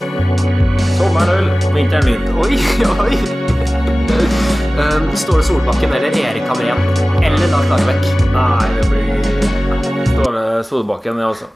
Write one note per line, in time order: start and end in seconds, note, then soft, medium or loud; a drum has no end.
0.00 1.96 D3 medium
0.00 2.00 D3 medium
0.00 1.97 F#3 medium
0.00 1.99 B3 medium
0.00 2.01 C#4 medium
0.00 10.26 C#5 medium
0.19 1.99 F#2 loud
0.38 closed hi-hat medium
0.60 kick medium
0.79 snare soft
0.79 open hi-hat medium
1.20 snare loud
1.20 closed hi-hat medium
1.20 shaker medium
1.61 closed hi-hat medium
1.98 3.19 C#3 medium
1.98 3.21 F#3 medium
1.98 5.28 A#3 medium
1.98 5.28 F#4 medium
1.98 kick loud
1.98 closed hi-hat medium
2.02 3.22 F#1 loud
2.02 3.23 A#3 medium
2.08 3.24 C#4 medium
2.43 closed hi-hat medium
2.84 snare loud
2.84 closed hi-hat medium
2.84 shaker medium
3.21 5.25 C#3 medium
3.21 5.26 F#3 medium
3.26 5.28 A#3 medium
3.26 closed hi-hat medium
3.31 5.30 C#4 medium
3.48 4.04 C#2 loud
3.48 closed hi-hat soft
3.48 low conga medium
3.67 closed hi-hat medium
4.08 4.86 A#1 medium
4.08 snare medium
4.08 closed hi-hat medium
4.20 snare medium
4.20 closed hi-hat medium
4.31 snare medium
4.31 closed hi-hat medium
4.40 snare medium
4.40 closed hi-hat medium
4.49 snare loud
4.49 closed hi-hat medium
4.49 shaker medium
4.90 5.10 F#1 medium
4.90 closed hi-hat medium
5.13 snare medium
5.28 5.91 B1 medium
5.28 6.48 D3 medium
5.28 8.56 D3 medium
5.28 6.50 F#3 medium
5.28 8.56 B3 medium
5.28 kick loud
5.28 closed hi-hat medium
5.34 6.51 B3 medium
5.34 6.53 C#4 medium
5.72 snare soft
5.72 closed hi-hat medium
6.13 snare loud
6.13 closed hi-hat medium
6.13 shaker medium
6.51 8.54 D3 medium
6.51 8.55 F#3 medium
6.55 8.57 B3 medium
6.55 closed hi-hat medium
6.60 8.58 C#4 loud
6.77 8.61 F#2 medium
6.96 closed hi-hat medium
7.18 kick medium
7.37 snare soft
7.37 open hi-hat medium
7.78 snare loud
7.78 closed hi-hat medium
7.78 shaker medium
8.19 kick medium
8.19 closed hi-hat medium
8.57 9.80 F#1 loud
8.57 9.77 C#3 medium
8.57 9.79 F#3 medium
8.57 10.26 A#3 medium
8.57 10.26 F#4 medium
8.57 snare soft
8.57 closed hi-hat medium
8.63 9.80 A#3 medium
8.63 9.82 C#4 medium
8.83 kick medium
8.83 closed hi-hat medium
9.24 snare soft
9.24 closed hi-hat medium
9.42 snare loud
9.42 closed hi-hat medium
9.42 shaker medium
9.80 10.26 C#3 medium
9.80 10.26 F#3 medium
9.80 closed hi-hat medium
9.86 10.26 A#3 medium
9.86 10.26 C#4 loud
10.06 10.26 C#2 loud
10.06 closed hi-hat soft
10.06 low conga medium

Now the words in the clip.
Sommeren øl, vinteren vin. Oi, oi! Um, Ståle Solbakken eller Erik Hamren? Eller Lars Lagerbäck? Nei, det blir Ståle Solbakken, det også.